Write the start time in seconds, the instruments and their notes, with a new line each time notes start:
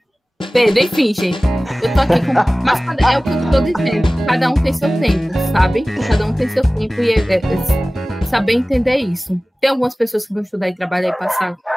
0.40 snare
0.54 snare
0.66 snare
0.80 snare
0.92 snare
1.18 snare
1.31 snare
1.43 slap bass B1, clean electric guitar C#4 D#4 G#4, kick, closed hi-hat
1.57 muted clean electric guitar stroke, closed hi-hat
1.69 slap bass B2, muted clean electric guitar stroke, open hi-hat
1.83 slap bass B2, clean electric guitar C#4 D#4 G#4, closed hi-hat
1.95 slap bass B1, muted clean electric guitar stroke, kick, snare
2.09 muted clean electric guitar stroke, closed hi-hat
2.20 slap bass B2, open hi-hat
2.35 muted clean electric guitar stroke, closed hi-hat
2.47 slap bass B1, muted clean electric guitar stroke, kick, closed hi-hat
2.60 muted clean electric guitar stroke, closed hi-hat
2.74 slap bass B2, open hi-hat
2.86 muted clean electric guitar stroke, closed hi-hat
2.99 slap bass B2, muted clean electric guitar stroke, kick, snare
3.13 muted clean electric guitar stroke, closed hi-hat
3.25 slap bass E2, clean electric guitar G#3 D#4 G#4, snare, open hi-hat
3.39 clean electric guitar G#3 D#4 F#4, closed hi-hat
3.51 clean electric guitar G#3 D#4 G#4, kick, closed hi-hat
3.65 muted clean electric guitar stroke, closed hi-hat
3.77 slap bass E3, clean electric guitar G#3 D#4 G#4, open hi-hat
3.91 slap bass E3, clean electric guitar G#3 D#4 F#4, closed hi-hat
4.04 slap bass E2, muted clean electric guitar stroke, kick, snare
4.17 clean electric guitar G#3 D#4 G#4, closed hi-hat
4.29 slap bass E3, muted clean electric guitar stroke, open hi-hat
4.44 muted clean electric guitar stroke, closed hi-hat
4.55 slap bass E2, muted clean electric guitar stroke, kick, closed hi-hat
4.69 muted clean electric guitar stroke, closed hi-hat
4.82 slap bass E3, clean electric guitar G#3 D#4 F#4, open hi-hat
4.95 muted clean electric guitar stroke, closed hi-hat
5.08 slap bass E3, muted clean electric guitar stroke, kick, snare
5.22 muted clean electric guitar stroke, closed hi-hat
5.33 slap bass G#1, clean electric guitar C#4 F#4 C#5, open hi-hat
5.47 muted clean electric guitar stroke, closed hi-hat
5.59 clean electric guitar C#4 F#4 B4, kick, closed hi-hat
5.73 muted clean electric guitar stroke, closed hi-hat
5.84 slap bass G#2, muted clean electric guitar stroke, open hi-hat
5.99 slap bass G#2, clean electric guitar C#4 F#4 B4, closed hi-hat
6.11 slap bass G#1, muted clean electric guitar stroke, kick, snare
6.25 muted clean electric guitar stroke, closed hi-hat
6.37 slap bass G#2, open hi-hat
6.51 muted clean electric guitar stroke, closed hi-hat
6.63 slap bass G#1, muted clean electric guitar stroke, kick, closed hi-hat
6.76 muted clean electric guitar stroke, closed hi-hat
6.90 slap bass G#2, open hi-hat
7.03 muted clean electric guitar stroke, closed hi-hat
7.16 slap bass G#2, muted clean electric guitar stroke, kick, snare
7.31 muted clean electric guitar stroke, closed hi-hat
7.42 slap bass E1, clean electric guitar C#4 F#4 C#5, open hi-hat
7.56 clean electric guitar C#4 F#4 B4, closed hi-hat
7.69 slap bass F#1, clean electric guitar E4 G#4 C#5, kick, closed hi-hat
7.83 muted clean electric guitar stroke, closed hi-hat
7.95 slap bass F#2, clean electric guitar E4 G#4 C#5, open hi-hat
8.09 slap bass F#2, clean electric guitar E4 G#4 B4, closed hi-hat
8.21 slap bass F#1, muted clean electric guitar stroke, kick, snare
8.34 clean electric guitar E4 G#4 C#5, closed hi-hat
8.46 slap bass F#2, muted clean electric guitar stroke, open hi-hat
8.60 muted clean electric guitar stroke, closed hi-hat
8.73 slap bass F#1, muted clean electric guitar stroke, kick, closed hi-hat
8.87 muted clean electric guitar stroke, closed hi-hat
9.00 slap bass F#2, clean electric guitar E4 G#4 B4, open hi-hat
9.13 muted clean electric guitar stroke, closed hi-hat
9.26 slap bass F#1, clean electric guitar E4 G#4 B4, kick, snare
9.40 slap bass F#2, muted clean electric guitar stroke, closed hi-hat
9.51 slap bass F#1, muted clean electric guitar stroke, open hi-hat
9.65 slap bass F#2, clean electric guitar E4 G#4 B4